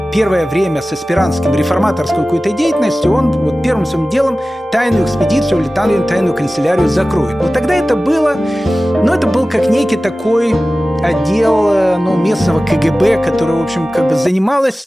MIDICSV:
0, 0, Header, 1, 5, 480
1, 0, Start_track
1, 0, Key_signature, -2, "minor"
1, 0, Tempo, 624350
1, 895, Time_signature, 6, 3, 24, 8
1, 10972, End_track
2, 0, Start_track
2, 0, Title_t, "Glass harmonica"
2, 0, Program_c, 0, 92
2, 0, Note_on_c, 0, 69, 66
2, 0, Note_on_c, 0, 74, 58
2, 0, Note_on_c, 0, 79, 56
2, 0, Note_on_c, 0, 86, 68
2, 866, Note_off_c, 0, 79, 0
2, 882, Note_off_c, 0, 86, 0
2, 885, Note_off_c, 0, 74, 0
2, 897, Note_on_c, 0, 72, 62
2, 898, Note_on_c, 0, 84, 69
2, 901, Note_on_c, 0, 77, 60
2, 2311, Note_off_c, 0, 69, 0
2, 2323, Note_off_c, 0, 72, 0
2, 2325, Note_off_c, 0, 77, 0
2, 2328, Note_on_c, 0, 79, 58
2, 2332, Note_on_c, 0, 70, 59
2, 2333, Note_on_c, 0, 72, 66
2, 3750, Note_off_c, 0, 84, 0
2, 3761, Note_off_c, 0, 70, 0
2, 3777, Note_on_c, 0, 86, 65
2, 3778, Note_on_c, 0, 77, 53
2, 5186, Note_off_c, 0, 72, 0
2, 5203, Note_off_c, 0, 77, 0
2, 5216, Note_on_c, 0, 74, 59
2, 5218, Note_on_c, 0, 69, 65
2, 6620, Note_off_c, 0, 79, 0
2, 6627, Note_off_c, 0, 86, 0
2, 6641, Note_off_c, 0, 74, 0
2, 6655, Note_on_c, 0, 84, 69
2, 6656, Note_on_c, 0, 77, 60
2, 6658, Note_on_c, 0, 72, 61
2, 8065, Note_off_c, 0, 69, 0
2, 8080, Note_off_c, 0, 77, 0
2, 8081, Note_off_c, 0, 72, 0
2, 8091, Note_on_c, 0, 72, 59
2, 8091, Note_on_c, 0, 79, 56
2, 8091, Note_on_c, 0, 82, 62
2, 9503, Note_off_c, 0, 84, 0
2, 9516, Note_off_c, 0, 72, 0
2, 9534, Note_on_c, 0, 77, 57
2, 9535, Note_on_c, 0, 86, 64
2, 10939, Note_off_c, 0, 82, 0
2, 10956, Note_off_c, 0, 77, 0
2, 10972, Note_off_c, 0, 79, 0
2, 10972, Note_off_c, 0, 86, 0
2, 10972, End_track
3, 0, Start_track
3, 0, Title_t, "Felt piano"
3, 0, Program_c, 1, 0
3, 0, Note_on_c, 1, 55, 52
3, 0, Note_on_c, 1, 57, 49
3, 0, Note_on_c, 1, 62, 71
3, 0, Note_on_c, 1, 74, 92
3, 372, Note_off_c, 1, 74, 0
3, 864, Note_off_c, 1, 55, 0
3, 866, Note_off_c, 1, 57, 0
3, 869, Note_off_c, 1, 62, 0
3, 891, Note_on_c, 1, 53, 54
3, 898, Note_on_c, 1, 57, 55
3, 903, Note_on_c, 1, 60, 65
3, 1116, Note_on_c, 1, 74, 93
3, 1137, Note_on_c, 1, 62, 70
3, 1360, Note_off_c, 1, 62, 0
3, 1372, Note_on_c, 1, 72, 82
3, 1374, Note_off_c, 1, 74, 0
3, 1379, Note_off_c, 1, 60, 0
3, 1390, Note_on_c, 1, 60, 64
3, 1427, Note_off_c, 1, 72, 0
3, 1443, Note_off_c, 1, 60, 0
3, 1608, Note_on_c, 1, 77, 108
3, 1625, Note_on_c, 1, 65, 78
3, 2018, Note_off_c, 1, 65, 0
3, 2035, Note_on_c, 1, 73, 62
3, 2052, Note_off_c, 1, 77, 0
3, 2093, Note_off_c, 1, 73, 0
3, 2094, Note_on_c, 1, 74, 89
3, 2109, Note_on_c, 1, 62, 68
3, 2304, Note_off_c, 1, 53, 0
3, 2307, Note_off_c, 1, 57, 0
3, 2326, Note_off_c, 1, 62, 0
3, 2333, Note_on_c, 1, 72, 85
3, 2336, Note_on_c, 1, 51, 57
3, 2339, Note_on_c, 1, 58, 50
3, 2343, Note_off_c, 1, 74, 0
3, 2345, Note_on_c, 1, 62, 63
3, 2348, Note_on_c, 1, 60, 61
3, 3026, Note_off_c, 1, 51, 0
3, 3028, Note_off_c, 1, 58, 0
3, 3031, Note_off_c, 1, 62, 0
3, 3504, Note_off_c, 1, 72, 0
3, 3512, Note_off_c, 1, 60, 0
3, 3772, Note_on_c, 1, 57, 56
3, 3776, Note_on_c, 1, 58, 46
3, 3781, Note_on_c, 1, 65, 57
3, 4002, Note_on_c, 1, 74, 95
3, 4023, Note_on_c, 1, 62, 69
3, 4094, Note_off_c, 1, 57, 0
3, 4096, Note_off_c, 1, 58, 0
3, 4098, Note_off_c, 1, 65, 0
3, 4243, Note_off_c, 1, 62, 0
3, 4245, Note_on_c, 1, 72, 86
3, 4257, Note_off_c, 1, 74, 0
3, 4264, Note_on_c, 1, 60, 67
3, 4301, Note_off_c, 1, 72, 0
3, 4317, Note_off_c, 1, 60, 0
3, 4489, Note_on_c, 1, 70, 95
3, 4504, Note_on_c, 1, 58, 65
3, 4728, Note_off_c, 1, 58, 0
3, 4737, Note_on_c, 1, 69, 49
3, 4740, Note_on_c, 1, 58, 41
3, 4742, Note_on_c, 1, 65, 55
3, 4953, Note_off_c, 1, 69, 0
3, 4954, Note_off_c, 1, 58, 0
3, 4955, Note_off_c, 1, 65, 0
3, 5214, Note_on_c, 1, 69, 97
3, 5219, Note_on_c, 1, 55, 55
3, 5222, Note_on_c, 1, 57, 74
3, 5228, Note_on_c, 1, 62, 64
3, 5234, Note_off_c, 1, 70, 0
3, 5672, Note_off_c, 1, 57, 0
3, 5691, Note_on_c, 1, 72, 84
3, 5706, Note_on_c, 1, 60, 64
3, 5709, Note_off_c, 1, 69, 0
3, 5746, Note_off_c, 1, 72, 0
3, 5759, Note_off_c, 1, 60, 0
3, 5928, Note_on_c, 1, 74, 88
3, 5932, Note_off_c, 1, 62, 0
3, 5943, Note_on_c, 1, 62, 69
3, 6402, Note_off_c, 1, 55, 0
3, 6407, Note_off_c, 1, 62, 0
3, 6413, Note_on_c, 1, 55, 49
3, 6417, Note_on_c, 1, 57, 46
3, 6418, Note_on_c, 1, 62, 52
3, 6441, Note_off_c, 1, 74, 0
3, 6630, Note_off_c, 1, 55, 0
3, 6632, Note_off_c, 1, 57, 0
3, 6633, Note_off_c, 1, 62, 0
3, 6652, Note_on_c, 1, 53, 60
3, 6659, Note_on_c, 1, 57, 51
3, 6661, Note_on_c, 1, 60, 62
3, 6878, Note_on_c, 1, 75, 99
3, 6895, Note_on_c, 1, 63, 84
3, 7118, Note_off_c, 1, 63, 0
3, 7120, Note_on_c, 1, 74, 87
3, 7134, Note_off_c, 1, 75, 0
3, 7136, Note_on_c, 1, 62, 70
3, 7176, Note_off_c, 1, 74, 0
3, 7190, Note_off_c, 1, 62, 0
3, 7342, Note_off_c, 1, 53, 0
3, 7346, Note_off_c, 1, 57, 0
3, 7347, Note_off_c, 1, 60, 0
3, 7363, Note_on_c, 1, 72, 95
3, 7379, Note_on_c, 1, 60, 76
3, 8065, Note_off_c, 1, 60, 0
3, 8082, Note_on_c, 1, 70, 91
3, 8091, Note_on_c, 1, 51, 54
3, 8091, Note_on_c, 1, 58, 75
3, 8095, Note_on_c, 1, 62, 60
3, 8110, Note_off_c, 1, 72, 0
3, 8546, Note_off_c, 1, 58, 0
3, 8559, Note_on_c, 1, 74, 78
3, 8561, Note_off_c, 1, 62, 0
3, 8573, Note_on_c, 1, 62, 65
3, 8582, Note_off_c, 1, 70, 0
3, 8781, Note_off_c, 1, 51, 0
3, 8796, Note_off_c, 1, 62, 0
3, 8801, Note_on_c, 1, 75, 82
3, 8813, Note_off_c, 1, 74, 0
3, 8815, Note_on_c, 1, 63, 63
3, 9290, Note_on_c, 1, 51, 46
3, 9293, Note_on_c, 1, 58, 44
3, 9293, Note_on_c, 1, 62, 52
3, 9315, Note_off_c, 1, 75, 0
3, 9322, Note_off_c, 1, 63, 0
3, 9507, Note_off_c, 1, 51, 0
3, 9508, Note_off_c, 1, 58, 0
3, 9508, Note_off_c, 1, 62, 0
3, 9525, Note_on_c, 1, 53, 55
3, 9528, Note_on_c, 1, 57, 47
3, 9532, Note_on_c, 1, 58, 60
3, 9765, Note_on_c, 1, 74, 91
3, 9773, Note_on_c, 1, 62, 79
3, 9847, Note_off_c, 1, 53, 0
3, 9848, Note_off_c, 1, 57, 0
3, 9851, Note_off_c, 1, 58, 0
3, 9941, Note_off_c, 1, 74, 0
3, 9945, Note_off_c, 1, 62, 0
3, 9946, Note_on_c, 1, 71, 64
3, 10005, Note_off_c, 1, 71, 0
3, 10011, Note_on_c, 1, 72, 81
3, 10017, Note_on_c, 1, 60, 68
3, 10237, Note_off_c, 1, 60, 0
3, 10238, Note_on_c, 1, 70, 87
3, 10252, Note_on_c, 1, 58, 68
3, 10258, Note_off_c, 1, 72, 0
3, 10700, Note_off_c, 1, 58, 0
3, 10724, Note_on_c, 1, 72, 85
3, 10738, Note_off_c, 1, 70, 0
3, 10740, Note_on_c, 1, 60, 70
3, 10958, Note_off_c, 1, 60, 0
3, 10972, Note_off_c, 1, 72, 0
3, 10972, End_track
4, 0, Start_track
4, 0, Title_t, "Steel-string acoustic guitar"
4, 0, Program_c, 2, 25
4, 3778, Note_on_c, 2, 43, 80
4, 3780, Note_on_c, 2, 50, 90
4, 3783, Note_on_c, 2, 53, 92
4, 3789, Note_on_c, 2, 58, 84
4, 3790, Note_on_c, 2, 62, 88
4, 3794, Note_on_c, 2, 67, 103
4, 4243, Note_off_c, 2, 53, 0
4, 4252, Note_on_c, 2, 53, 51
4, 4254, Note_off_c, 2, 58, 0
4, 4257, Note_off_c, 2, 43, 0
4, 4263, Note_on_c, 2, 58, 57
4, 4266, Note_off_c, 2, 62, 0
4, 4269, Note_on_c, 2, 62, 62
4, 4273, Note_off_c, 2, 67, 0
4, 4276, Note_on_c, 2, 67, 66
4, 4484, Note_off_c, 2, 67, 0
4, 4487, Note_off_c, 2, 62, 0
4, 4491, Note_off_c, 2, 58, 0
4, 4494, Note_on_c, 2, 67, 71
4, 4495, Note_off_c, 2, 53, 0
4, 4496, Note_on_c, 2, 62, 65
4, 4500, Note_on_c, 2, 58, 63
4, 4505, Note_on_c, 2, 53, 64
4, 4506, Note_off_c, 2, 50, 0
4, 4509, Note_on_c, 2, 50, 61
4, 4512, Note_on_c, 2, 43, 59
4, 4966, Note_off_c, 2, 67, 0
4, 4969, Note_on_c, 2, 67, 50
4, 4976, Note_off_c, 2, 62, 0
4, 4978, Note_off_c, 2, 58, 0
4, 4979, Note_on_c, 2, 62, 46
4, 4981, Note_off_c, 2, 53, 0
4, 4984, Note_off_c, 2, 43, 0
4, 4987, Note_on_c, 2, 58, 46
4, 4996, Note_on_c, 2, 53, 42
4, 5209, Note_off_c, 2, 50, 0
4, 5213, Note_off_c, 2, 53, 0
4, 5213, Note_off_c, 2, 62, 0
4, 5213, Note_off_c, 2, 67, 0
4, 5213, Note_on_c, 2, 50, 79
4, 5216, Note_on_c, 2, 55, 82
4, 5219, Note_off_c, 2, 58, 0
4, 5222, Note_on_c, 2, 62, 85
4, 5227, Note_on_c, 2, 67, 89
4, 5231, Note_on_c, 2, 69, 92
4, 5679, Note_off_c, 2, 55, 0
4, 5688, Note_on_c, 2, 55, 54
4, 5691, Note_off_c, 2, 62, 0
4, 5694, Note_off_c, 2, 50, 0
4, 5698, Note_off_c, 2, 67, 0
4, 5700, Note_on_c, 2, 62, 58
4, 5708, Note_on_c, 2, 67, 67
4, 5710, Note_off_c, 2, 69, 0
4, 5713, Note_on_c, 2, 69, 66
4, 5926, Note_off_c, 2, 69, 0
4, 5928, Note_off_c, 2, 67, 0
4, 5932, Note_off_c, 2, 55, 0
4, 5932, Note_off_c, 2, 62, 0
4, 5935, Note_on_c, 2, 69, 72
4, 5937, Note_on_c, 2, 67, 65
4, 5941, Note_on_c, 2, 62, 59
4, 5946, Note_on_c, 2, 55, 66
4, 5951, Note_on_c, 2, 50, 59
4, 6405, Note_off_c, 2, 69, 0
4, 6408, Note_on_c, 2, 69, 51
4, 6413, Note_off_c, 2, 67, 0
4, 6418, Note_off_c, 2, 62, 0
4, 6420, Note_off_c, 2, 55, 0
4, 6422, Note_on_c, 2, 67, 48
4, 6423, Note_off_c, 2, 50, 0
4, 6435, Note_on_c, 2, 62, 42
4, 6650, Note_on_c, 2, 53, 89
4, 6652, Note_off_c, 2, 69, 0
4, 6655, Note_on_c, 2, 57, 97
4, 6658, Note_off_c, 2, 62, 0
4, 6659, Note_off_c, 2, 67, 0
4, 6661, Note_on_c, 2, 60, 90
4, 6663, Note_on_c, 2, 65, 103
4, 6666, Note_on_c, 2, 69, 101
4, 7117, Note_off_c, 2, 57, 0
4, 7127, Note_on_c, 2, 57, 61
4, 7132, Note_off_c, 2, 53, 0
4, 7134, Note_off_c, 2, 60, 0
4, 7135, Note_off_c, 2, 65, 0
4, 7137, Note_on_c, 2, 60, 55
4, 7140, Note_off_c, 2, 69, 0
4, 7144, Note_on_c, 2, 65, 59
4, 7152, Note_on_c, 2, 69, 61
4, 7358, Note_off_c, 2, 69, 0
4, 7365, Note_off_c, 2, 65, 0
4, 7368, Note_on_c, 2, 69, 72
4, 7370, Note_off_c, 2, 60, 0
4, 7371, Note_off_c, 2, 57, 0
4, 7374, Note_on_c, 2, 65, 76
4, 7379, Note_on_c, 2, 60, 66
4, 7381, Note_on_c, 2, 57, 71
4, 7385, Note_on_c, 2, 53, 57
4, 7837, Note_off_c, 2, 69, 0
4, 7847, Note_on_c, 2, 69, 54
4, 7854, Note_off_c, 2, 65, 0
4, 7857, Note_off_c, 2, 57, 0
4, 7859, Note_off_c, 2, 53, 0
4, 7862, Note_on_c, 2, 65, 51
4, 7869, Note_off_c, 2, 60, 0
4, 7872, Note_on_c, 2, 60, 44
4, 8089, Note_on_c, 2, 51, 78
4, 8090, Note_off_c, 2, 69, 0
4, 8094, Note_on_c, 2, 48, 75
4, 8097, Note_on_c, 2, 58, 87
4, 8098, Note_off_c, 2, 60, 0
4, 8098, Note_off_c, 2, 65, 0
4, 8101, Note_on_c, 2, 63, 89
4, 8104, Note_on_c, 2, 70, 86
4, 8107, Note_on_c, 2, 67, 88
4, 8566, Note_off_c, 2, 58, 0
4, 8569, Note_off_c, 2, 63, 0
4, 8569, Note_on_c, 2, 58, 55
4, 8571, Note_off_c, 2, 51, 0
4, 8573, Note_off_c, 2, 48, 0
4, 8579, Note_on_c, 2, 63, 58
4, 8583, Note_off_c, 2, 70, 0
4, 8586, Note_on_c, 2, 70, 58
4, 8592, Note_off_c, 2, 67, 0
4, 8595, Note_on_c, 2, 67, 60
4, 8801, Note_off_c, 2, 67, 0
4, 8806, Note_off_c, 2, 70, 0
4, 8809, Note_off_c, 2, 63, 0
4, 8810, Note_on_c, 2, 67, 63
4, 8811, Note_off_c, 2, 58, 0
4, 8815, Note_on_c, 2, 70, 66
4, 8819, Note_on_c, 2, 63, 63
4, 8823, Note_on_c, 2, 58, 56
4, 8824, Note_on_c, 2, 48, 54
4, 8829, Note_on_c, 2, 51, 55
4, 9286, Note_off_c, 2, 67, 0
4, 9289, Note_on_c, 2, 67, 54
4, 9294, Note_off_c, 2, 70, 0
4, 9295, Note_off_c, 2, 63, 0
4, 9297, Note_on_c, 2, 70, 49
4, 9298, Note_off_c, 2, 48, 0
4, 9300, Note_off_c, 2, 51, 0
4, 9305, Note_on_c, 2, 63, 45
4, 9308, Note_off_c, 2, 58, 0
4, 9311, Note_on_c, 2, 58, 45
4, 9526, Note_on_c, 2, 43, 89
4, 9527, Note_off_c, 2, 58, 0
4, 9530, Note_off_c, 2, 67, 0
4, 9530, Note_on_c, 2, 55, 82
4, 9533, Note_off_c, 2, 63, 0
4, 9534, Note_off_c, 2, 70, 0
4, 9534, Note_on_c, 2, 53, 85
4, 9537, Note_on_c, 2, 58, 88
4, 9539, Note_on_c, 2, 62, 94
4, 9543, Note_on_c, 2, 67, 93
4, 9995, Note_off_c, 2, 53, 0
4, 10004, Note_off_c, 2, 58, 0
4, 10004, Note_on_c, 2, 53, 56
4, 10008, Note_off_c, 2, 43, 0
4, 10013, Note_on_c, 2, 58, 54
4, 10018, Note_off_c, 2, 62, 0
4, 10021, Note_on_c, 2, 62, 61
4, 10026, Note_off_c, 2, 67, 0
4, 10027, Note_off_c, 2, 55, 0
4, 10029, Note_on_c, 2, 67, 59
4, 10240, Note_off_c, 2, 67, 0
4, 10245, Note_off_c, 2, 62, 0
4, 10247, Note_off_c, 2, 53, 0
4, 10249, Note_off_c, 2, 58, 0
4, 10250, Note_on_c, 2, 67, 76
4, 10254, Note_on_c, 2, 62, 70
4, 10258, Note_on_c, 2, 58, 65
4, 10262, Note_on_c, 2, 53, 67
4, 10263, Note_on_c, 2, 55, 59
4, 10268, Note_on_c, 2, 43, 54
4, 10724, Note_off_c, 2, 67, 0
4, 10728, Note_on_c, 2, 67, 54
4, 10733, Note_off_c, 2, 58, 0
4, 10734, Note_off_c, 2, 62, 0
4, 10736, Note_off_c, 2, 53, 0
4, 10737, Note_on_c, 2, 62, 45
4, 10738, Note_off_c, 2, 43, 0
4, 10745, Note_on_c, 2, 58, 49
4, 10752, Note_on_c, 2, 53, 44
4, 10775, Note_off_c, 2, 55, 0
4, 10968, Note_off_c, 2, 67, 0
4, 10972, Note_off_c, 2, 53, 0
4, 10972, Note_off_c, 2, 58, 0
4, 10972, Note_off_c, 2, 62, 0
4, 10972, End_track
5, 0, Start_track
5, 0, Title_t, "Fingered electric bass"
5, 0, Program_c, 3, 33
5, 0, Note_on_c, 3, 38, 102
5, 863, Note_off_c, 3, 38, 0
5, 900, Note_on_c, 3, 41, 104
5, 2308, Note_off_c, 3, 41, 0
5, 2335, Note_on_c, 3, 39, 103
5, 3746, Note_off_c, 3, 39, 0
5, 3775, Note_on_c, 3, 31, 97
5, 5185, Note_off_c, 3, 31, 0
5, 5215, Note_on_c, 3, 38, 101
5, 6624, Note_off_c, 3, 38, 0
5, 6654, Note_on_c, 3, 41, 104
5, 8062, Note_off_c, 3, 41, 0
5, 8096, Note_on_c, 3, 39, 109
5, 9502, Note_off_c, 3, 39, 0
5, 9530, Note_on_c, 3, 31, 94
5, 10938, Note_off_c, 3, 31, 0
5, 10972, End_track
0, 0, End_of_file